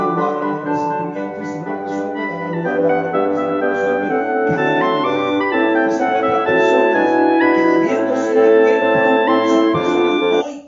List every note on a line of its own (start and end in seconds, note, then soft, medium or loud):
0.00 0.11 D3 medium
0.00 0.17 D6 loud
0.16 0.59 D3 medium
0.16 0.28 G3 medium
0.16 0.27 D4 medium
0.16 0.28 B4 medium
0.16 0.41 C6 loud
0.41 0.52 G3 medium
0.41 0.52 D4 medium
0.41 0.52 B4 medium
0.41 0.48 B5 loud
0.65 1.09 D3 medium
0.65 0.77 F#3 medium
0.65 0.77 D4 medium
0.65 0.76 C5 medium
0.65 1.05 A5 loud
0.89 1.02 F#3 medium
0.89 1.01 D4 medium
0.89 1.01 C5 medium
1.04 1.15 F#5 medium
1.15 1.59 G2 medium
1.15 1.27 G3 medium
1.15 1.26 D4 medium
1.15 1.27 B4 medium
1.15 1.67 F#5 medium
1.40 1.52 G3 medium
1.40 1.51 D4 medium
1.40 1.52 B4 medium
1.65 2.09 G2 medium
1.65 1.77 G3 medium
1.65 1.77 D4 medium
1.65 1.77 B4 medium
1.65 2.15 G5 medium
1.90 2.02 G3 medium
1.90 2.01 D4 medium
1.90 2.02 B4 medium
2.14 2.60 G2 medium
2.14 2.27 G3 medium
2.14 2.26 D4 medium
2.14 2.55 B5 medium
2.40 2.51 G3 soft
2.40 2.52 D4 medium
2.54 2.64 A5 medium
2.64 3.08 G2 medium
2.64 2.80 B3 medium
2.64 3.15 B4 medium
2.64 2.79 B4 medium
2.64 2.76 G5 loud
2.78 2.92 D4 medium
2.78 2.92 D5 medium
2.89 3.03 B3 medium
2.89 3.04 B4 medium
2.89 3.00 F#5 loud
3.02 3.13 D4 medium
3.02 3.14 D5 medium
3.13 3.56 G2 loud
3.13 3.27 B3 medium
3.13 3.64 G4 medium
3.13 3.27 B4 medium
3.13 3.24 E5 loud
3.25 3.39 D4 medium
3.25 3.39 D5 medium
3.37 3.52 B3 medium
3.37 3.50 B4 medium
3.37 3.61 E5 loud
3.48 3.62 D4 medium
3.48 3.60 D5 medium
3.61 3.96 G2 loud
3.61 3.75 B3 medium
3.61 3.75 B4 medium
3.61 4.09 B4 medium
3.61 4.12 G5 loud
3.73 3.88 D4 medium
3.73 3.87 D5 medium
3.85 3.99 B3 medium
3.85 3.99 B4 medium
3.97 4.09 D4 medium
3.97 4.08 D5 medium
4.09 4.52 A2 medium
4.09 4.23 C4 medium
4.09 4.59 A4 loud
4.09 4.22 C5 medium
4.09 4.57 F#5 loud
4.21 4.35 D4 medium
4.21 4.34 D5 medium
4.32 4.48 C4 medium
4.32 4.47 C5 medium
4.45 4.57 D4 medium
4.45 4.56 D5 medium
4.57 4.99 A2 medium
4.57 4.71 C4 medium
4.57 5.04 F#4 medium
4.57 4.70 C5 medium
4.57 4.83 A5 loud
4.68 4.83 D4 medium
4.68 4.82 D5 medium
4.80 4.95 C4 medium
4.80 4.93 C5 medium
4.80 5.05 C6 loud
4.92 5.04 D4 medium
4.92 5.03 D5 medium
5.04 5.47 G2 loud
5.04 5.18 D4 medium
5.04 5.54 G4 medium
5.04 5.18 B4 medium
5.04 5.40 D6 loud
5.17 5.30 G4 medium
5.17 5.29 D5 medium
5.28 5.43 D4 medium
5.28 5.42 B4 medium
5.40 5.53 G4 medium
5.40 5.52 D5 medium
5.40 5.51 B5 loud
5.52 5.94 A2 loud
5.52 5.66 C4 medium
5.52 5.98 E4 loud
5.52 5.66 C5 medium
5.52 5.74 A5 loud
5.64 5.78 E4 medium
5.64 5.78 A4 medium
5.75 5.90 C4 medium
5.75 5.90 C5 medium
5.75 5.86 G5 loud
5.89 6.00 E4 medium
5.89 5.99 A4 medium
5.99 6.41 A2 loud
5.99 6.14 C4 medium
5.99 6.46 A4 loud
5.99 6.13 C5 medium
5.99 6.22 F#5 loud
6.12 6.25 E4 medium
6.12 6.25 A4 medium
6.22 6.38 C4 medium
6.22 6.37 C5 medium
6.22 6.45 E5 loud
6.36 6.47 E4 medium
6.36 6.47 A4 medium
6.46 6.89 A2 loud
6.46 6.61 C4 medium
6.46 6.96 F#4 loud
6.46 6.61 C5 medium
6.46 6.93 A5 loud
6.59 6.72 E4 medium
6.59 6.74 A4 medium
6.70 6.84 C4 medium
6.70 6.85 C5 medium
6.83 6.94 E4 medium
6.83 6.95 A4 medium
6.94 7.35 B2 loud
6.94 7.08 D4 medium
6.94 7.89 E4 loud
6.94 7.09 D5 medium
6.94 7.42 G#5 loud
7.06 7.19 E4 medium
7.06 7.21 E5 medium
7.18 7.31 D4 medium
7.18 7.32 D5 medium
7.29 7.41 E4 medium
7.29 7.41 E5 medium
7.40 7.82 B2 loud
7.40 7.55 D4 medium
7.40 7.55 D5 medium
7.40 7.87 B5 loud
7.53 7.67 E4 medium
7.53 7.67 E5 medium
7.65 7.78 D4 medium
7.65 7.79 D5 medium
7.76 7.87 E4 medium
7.76 7.88 E5 medium
7.87 8.30 A2 loud
7.87 8.01 C4 medium
7.87 8.80 A4 loud
7.87 8.03 C5 medium
8.00 8.13 E4 medium
8.00 8.14 A4 medium
8.11 8.25 C4 medium
8.11 8.26 C5 medium
8.23 8.34 E4 medium
8.23 8.35 A4 medium
8.35 8.76 A2 loud
8.35 8.49 C4 medium
8.35 8.49 C5 medium
8.35 9.29 A5 loud
8.47 8.60 E4 medium
8.47 8.60 A4 medium
8.58 8.72 C4 medium
8.58 8.71 C5 medium
8.70 8.82 E4 medium
8.70 8.81 A4 medium
8.80 9.22 A2 loud
8.80 9.29 C4 loud
8.80 8.96 C4 medium
8.80 8.94 C5 medium
8.93 9.07 E4 medium
8.93 9.05 A4 medium
9.04 9.19 C4 medium
9.04 9.17 C5 medium
9.15 9.28 E4 medium
9.15 9.26 A4 medium
9.27 9.69 A2 loud
9.27 9.41 C4 medium
9.27 9.76 E4 loud
9.27 9.41 C5 medium
9.27 9.74 C6 loud
9.39 9.52 E4 medium
9.39 9.53 A4 medium
9.51 9.65 C4 medium
9.51 9.64 C5 medium
9.63 9.75 E4 medium
9.63 9.73 A4 medium
9.73 10.15 F2 loud
9.73 10.21 F4 loud
9.73 9.88 F4 medium
9.73 9.86 A4 medium
9.73 10.43 D6 loud
9.85 9.99 D4 medium
9.85 9.98 F4 medium
9.97 10.11 F4 medium
9.97 10.10 A4 medium
10.09 10.21 D4 medium
10.09 10.19 F4 medium
10.20 10.43 F2 loud
10.20 10.35 F4 medium
10.20 10.33 A4 medium
10.20 10.43 A4 loud
10.32 10.43 D4 medium
10.32 10.43 F4 medium